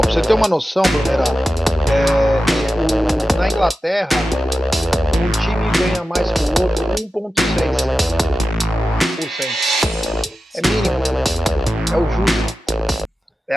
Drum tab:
CC |----------------|----------------|----------------|----------------|
HH |x-x-x---x-x-x-xx|x-x-x---x-x-x-xx|x-x-x---x-x-x-ox|x-x-x---x-x-x-ox|
CP |--------x-------|--------x-------|--------x-------|--------x-------|
SD |--------o-------|--------o-------|--------o-------|--------o-------|
BD |o-------------o-|o-------------o-|o-------------o-|o-------------o-|

CC |----------------|----------------|x---------------|----------------|
HH |x-x-x---x-x-x-ox|x-x-x---x-x-x-ox|x-x-x---x-x-x-ox|x-x-x---x-x-x-ox|
CP |--------x-------|--------x-------|--------x-------|--------x-------|
SD |--------o-------|--------o-------|--------o-------|--------o-------|
BD |o-------------o-|o---------------|o-------------o-|o-------------o-|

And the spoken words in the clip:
pra você ter uma noção, Brunera, é, o, na Inglaterra, um time ganha mais que o outro 1,6%. É Sim. mínimo. É o justo. É